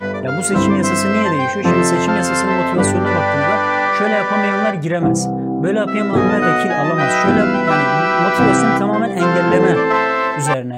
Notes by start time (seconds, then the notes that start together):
Already playing: G1 G2 D3 G3 B3 G4
0.00 B4
0.14 D5
0.27 F5
0.51 G1 G2 D3 G3 C4 C5 E5
0.56 E4
0.70 D5
0.82 C5 E5
1.25 A5
1.39 G5
1.63 F2 C3 F3 A3 A4 C5 E5
1.67 F4
2.07 A4 C5 F5
2.49 E5
2.75 G1 G2 D3 G3 B3 D4 G4 B4
2.79 G4
3.05 G4 B4 D5
5.00 C2 C3 E3 G3 C4 G4
5.87 E5
6.12 B1 B2 D#3 A3 B3 G#5
6.16 F#4 D#5
6.29 A5
6.42 F#5
6.70 G#5
6.84 A5
6.98 B4 E5 G5
7.26 B1 B2 E3 G3 B3 G4
7.40 F5
7.54 G5
7.67 G4 B4 E5
8.37 C2 C3 E3 G3 C4 G4
8.92 C5
9.06 D5
9.19 A4 C5 F5
9.47 A1 A2 E3 A3 C4
9.51 A4
9.62 E5
9.76 D5
9.90 A4 C5 E5
10.32 C5
10.46 C5 D5 G5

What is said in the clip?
ya bu seçim yasası niye değişiyor? Şimdi seçim yasasının motivasyonuna baktığınızda şöyle yapamayanlar giremez. Böyle yapamayanlar vekil alamaz. Şöyle yap, yani motivasyon tamamen engelleme üzerine.